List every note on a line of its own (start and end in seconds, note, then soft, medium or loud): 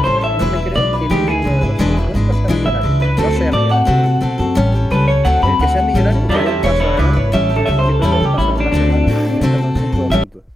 0.04 0.36 A1 medium
0.04 0.23 G3 medium
0.04 0.22 C#4 medium
0.04 0.21 E4 medium
0.04 0.20 A4 medium
0.04 0.22 C5 medium
0.21 0.39 G3 soft
0.21 0.40 C#4 soft
0.21 0.40 E4 soft
0.21 0.40 A4 medium
0.21 0.74 E5 loud
0.39 0.71 E1 medium
0.39 0.58 E3 medium
0.39 0.58 G#3 medium
0.39 0.58 D4 medium
0.39 0.56 E4 medium
0.39 0.54 B4 loud
0.55 0.74 D4 soft
0.55 0.75 E4 medium
0.55 0.74 B4 medium
0.74 1.05 B1 loud
0.74 0.92 G#3 medium
0.74 0.93 D4 medium
0.74 0.94 E4 medium
0.74 0.92 B4 medium
0.74 0.94 D5 medium
0.93 1.10 D4 soft
0.93 1.10 E4 medium
0.93 1.10 B4 medium
1.10 1.40 D2 loud
1.10 1.27 E3 medium
1.10 1.28 G#3 medium
1.10 1.28 D4 medium
1.10 1.28 E4 medium
1.10 1.28 G4 medium
1.10 1.26 B4 medium
1.27 1.44 D4 soft
1.27 1.45 E4 medium
1.27 1.95 G#4 loud
1.27 1.45 B4 medium
1.44 1.60 C#2 medium
1.44 1.62 G#3 medium
1.44 1.63 D4 medium
1.44 1.62 E4 medium
1.44 1.60 B4 medium
1.61 1.77 G#1 medium
1.61 1.79 D4 soft
1.61 1.80 E4 soft
1.61 1.79 B4 medium
1.79 2.09 E1 medium
1.79 1.97 E3 loud
1.79 1.97 G#3 loud
1.79 1.97 D4 loud
1.79 1.97 E4 loud
1.79 1.96 B4 loud
1.97 2.15 D4 medium
1.97 2.15 E4 medium
1.97 2.14 B4 medium
2.14 2.43 G#1 loud
2.14 2.32 G#3 medium
2.14 2.32 D4 medium
2.14 2.32 E4 medium
2.18 2.31 B4 medium
2.32 2.48 D4 medium
2.32 2.49 E4 medium
2.32 2.49 B4 medium
2.48 2.63 B1 medium
2.48 2.66 E3 medium
2.48 2.67 G#3 medium
2.48 2.66 D4 loud
2.48 2.65 E4 loud
2.48 2.64 B4 loud
2.65 2.81 G#1 medium
2.65 2.82 D4 soft
2.65 2.82 E4 medium
2.65 2.83 B4 medium
2.65 3.00 E5 loud
2.81 3.13 C#2 medium
2.81 3.00 G#3 medium
2.81 3.01 D4 medium
2.81 3.01 E4 medium
2.81 2.99 B4 medium
3.00 3.19 E4 medium
3.00 3.18 B4 medium
3.00 3.18 B4 loud
3.04 3.18 D4 soft
3.17 3.47 D2 medium
3.17 3.35 D3 medium
3.17 3.35 A3 medium
3.17 3.35 C4 medium
3.17 3.35 F#4 loud
3.17 3.36 A4 medium
3.17 3.33 A4 loud
3.34 3.52 C4 medium
3.34 3.52 F#4 medium
3.34 3.52 A4 medium
3.34 3.53 B4 medium
3.52 3.82 A2 medium
3.52 3.69 A3 medium
3.52 3.70 C4 medium
3.52 3.69 F#4 medium
3.52 3.68 A4 medium
3.52 3.70 D5 medium
3.69 3.86 C4 soft
3.69 3.86 F#4 soft
3.69 3.87 A4 medium
3.69 4.71 F#5 loud
3.85 4.17 C3 medium
3.85 4.03 D3 medium
3.85 4.04 A3 medium
3.85 4.04 C4 medium
3.85 4.05 F#4 medium
3.85 4.02 A4 medium
4.03 4.20 C4 soft
4.03 4.22 F#4 medium
4.03 4.21 A4 medium
4.21 4.36 B2 medium
4.21 4.38 A3 medium
4.21 4.39 C4 medium
4.21 4.39 F#4 medium
4.21 4.37 A4 medium
4.38 4.54 F#2 medium
4.38 4.56 C4 medium
4.38 4.57 F#4 medium
4.38 4.56 A4 medium
4.55 4.86 A1 loud
4.55 4.73 A2 medium
4.55 4.73 E3 loud
4.55 4.74 G3 loud
4.55 4.74 C#4 loud
4.55 4.73 G4 loud
4.55 4.71 A4 loud
4.72 4.89 G3 medium
4.72 4.91 C#4 medium
4.72 4.91 G4 medium
4.72 4.90 A4 medium
4.91 5.20 C#2 medium
4.91 5.08 G3 medium
4.91 5.09 C#4 medium
4.91 5.08 G4 medium
4.91 5.07 A4 medium
4.91 5.07 B4 loud
5.08 5.25 G3 soft
5.08 5.26 C#4 soft
5.08 5.26 G4 medium
5.08 5.25 A4 medium
5.08 5.25 C#5 medium
5.25 5.40 D2 medium
5.25 5.42 D3 medium
5.25 5.43 A3 medium
5.25 5.43 C4 medium
5.25 5.42 F#4 medium
5.25 5.41 A4 loud
5.25 5.42 F#5 loud
5.42 5.57 F#2 medium
5.42 5.59 C4 medium
5.42 5.60 F#4 medium
5.42 5.59 A4 medium
5.42 5.60 B5 loud
5.59 5.89 D2 medium
5.59 5.77 A3 medium
5.59 5.78 C4 medium
5.59 5.77 F#4 medium
5.59 5.75 A4 medium
5.59 5.94 F#5 loud
5.77 5.96 C4 soft
5.77 5.95 F#4 medium
5.77 5.94 A4 medium
5.94 6.24 A1 medium
5.94 6.12 A2 medium
5.94 6.12 E3 medium
5.94 6.12 G3 medium
5.94 6.12 C#4 medium
5.94 6.11 E4 medium
5.94 6.09 A4 medium
6.10 6.28 G3 medium
6.10 6.30 C#4 medium
6.10 6.29 E4 medium
6.10 6.28 A4 medium
6.29 6.58 E2 loud
6.29 6.46 G3 medium
6.29 6.47 C#4 medium
6.29 6.46 E4 medium
6.29 6.45 G4 medium
6.29 6.45 A4 medium
6.29 6.46 E5 loud
6.46 6.63 G3 soft
6.46 6.63 C#4 medium
6.46 6.63 E4 soft
6.46 6.62 G4 medium
6.46 6.63 A4 medium
6.46 6.63 E5 medium
6.63 6.93 E1 loud
6.63 6.81 E3 medium
6.63 6.81 G#3 medium
6.63 6.81 D4 medium
6.63 6.79 E4 loud
6.63 6.80 E4 medium
6.63 6.78 B4 loud
6.63 6.80 C#5 loud
6.80 6.98 D4 soft
6.80 6.97 E4 medium
6.80 6.98 E4 medium
6.80 6.98 B4 medium
6.80 6.98 C#5 loud
6.97 7.13 C#2 medium
6.97 7.15 G#3 medium
6.97 7.14 D4 medium
6.97 7.16 D4 medium
6.97 7.14 E4 medium
6.97 7.17 B4 medium
6.97 7.12 B4 medium
7.13 7.31 G#1 medium
7.13 7.33 D4 soft
7.13 7.33 E4 medium
7.13 7.32 B4 medium
7.13 7.33 C#5 loud
7.32 7.63 A1 medium
7.32 7.50 A2 medium
7.32 7.50 E3 medium
7.32 7.50 G3 medium
7.32 7.50 C#4 loud
7.32 7.49 G4 medium
7.32 7.48 A4 medium
7.32 7.56 E5 loud
7.49 7.65 G3 medium
7.49 7.66 C#4 soft
7.49 7.67 G4 medium
7.49 7.67 A4 medium
7.56 7.67 A4 medium
7.66 7.97 C#2 medium
7.66 7.84 G3 medium
7.66 7.85 C#4 medium
7.66 7.84 G4 medium
7.66 7.82 A4 medium
7.66 7.78 E5 medium
7.79 7.89 C5 medium
7.83 8.02 G3 soft
7.83 8.03 C#4 soft
7.83 8.02 G4 medium
7.83 8.02 A4 medium
7.89 8.01 A4 medium
8.02 8.17 E2 medium
8.02 8.20 A2 medium
8.02 8.20 E3 medium
8.02 8.20 G3 medium
8.02 8.20 C#4 medium
8.02 8.12 E4 medium
8.02 8.21 G4 loud
8.02 8.19 A4 loud
8.12 8.25 A4 medium
8.20 8.35 C#2 medium
8.20 8.37 G3 soft
8.20 8.38 C#4 soft
8.20 8.38 G4 medium
8.20 8.37 A4 medium
8.25 8.37 G4 medium
8.38 8.67 A1 medium
8.38 8.55 G3 soft
8.38 8.56 C#4 medium
8.38 8.49 E4 medium
8.38 8.56 G4 medium
8.38 8.54 A4 medium
8.55 8.73 G3 soft
8.55 8.73 C#4 medium
8.55 8.73 G4 medium
8.55 8.72 A4 medium
8.60 8.71 D4 medium
8.72 9.01 D2 loud
8.72 8.90 D3 medium
8.72 8.90 A3 medium
8.72 8.91 C4 medium
8.72 9.39 D4 loud
8.72 8.91 F#4 loud
8.72 8.89 A4 medium
8.90 9.07 C4 soft
8.90 9.08 F#4 medium
8.90 9.07 A4 medium
9.07 9.36 A2 medium
9.07 9.24 A3 medium
9.07 9.25 C4 medium
9.07 9.25 F#4 medium
9.11 9.24 A4 medium
9.25 9.42 C4 medium
9.25 9.42 F#4 medium
9.25 9.42 A4 medium
9.41 9.70 C3 medium
9.41 9.59 D3 loud
9.41 9.59 A3 medium
9.41 9.60 C4 loud
9.41 9.60 F#4 loud
9.41 9.57 A4 loud
9.58 9.77 F#4 medium
9.58 9.76 A4 medium
9.62 9.76 C4 medium
9.75 9.90 B2 medium
9.75 9.93 A3 medium
9.75 9.94 C4 medium
9.75 9.94 F#4 medium
9.75 9.91 A4 medium
9.92 10.08 F#2 medium
9.92 10.12 C4 medium
9.92 10.11 F#4 medium
9.92 10.10 A4 medium
10.10 10.24 A1 medium
10.10 10.24 A2 loud
10.10 10.24 E3 medium
10.10 10.24 G3 medium
10.10 10.24 C#4 medium
10.10 10.24 G4 loud
10.10 10.24 A4 loud
10.10 10.24 E5 loud